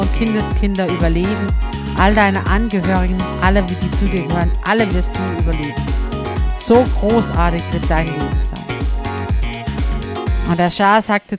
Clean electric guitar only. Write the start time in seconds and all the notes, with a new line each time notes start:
0.02 F#4 B4 C#5 D#5
0.40 muted clean electric guitar stroke
0.51 muted clean electric guitar stroke
0.64 muted clean electric guitar stroke
0.88 F#4 G#4 A#4 C#5
1.24 F#4 G#4 A#4 D#5 F5
1.49 F5
1.73 muted clean electric guitar stroke
1.86 muted clean electric guitar stroke
1.97 F#4 G#4 A#4 D#5 F#5
2.35 muted clean electric guitar stroke
2.46 muted clean electric guitar stroke
2.59 muted clean electric guitar stroke
2.83 F#4 B4 C#5 F5
3.19 F#4 B4 C#5 D#5
3.68 muted clean electric guitar stroke
3.81 muted clean electric guitar stroke
3.92 F#4 B4 C#5 F#5
4.30 muted clean electric guitar stroke
4.41 muted clean electric guitar stroke
4.54 muted clean electric guitar stroke
4.79 F#4 G#4 A#4 F5
5.14 F#4 G#4 A#4 F5
5.63 A#5, muted clean electric guitar stroke
5.76 muted clean electric guitar stroke
5.87 F#4 G#4 A#4 F5 F#5
6.12 D#5
6.25 muted clean electric guitar stroke
6.36 muted clean electric guitar stroke
6.49 muted clean electric guitar stroke
6.74 F#4 B4 C#5 F5
7.09 F#4 B4 C#5 F5
7.58 muted clean electric guitar stroke
7.71 muted clean electric guitar stroke
7.83 F#4 B4 C#5 D#5
8.20 muted clean electric guitar stroke
8.32 muted clean electric guitar stroke
8.45 muted clean electric guitar stroke
8.69 F#4 G#4 A#4 F5
9.05 F#4 G#4 A#4 F5
9.53 muted clean electric guitar stroke
9.67 muted clean electric guitar stroke
9.78 F#4 G#4 A#4 C#5
10.15 muted clean electric guitar stroke
10.26 G#4 A#4 F5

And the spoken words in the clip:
und Kindeskinder überleben, all deine Angehörigen, alle, die zu dir gehören, alle wirst du überleben. So großartig wird dein Leben sein. Und der Schah sagte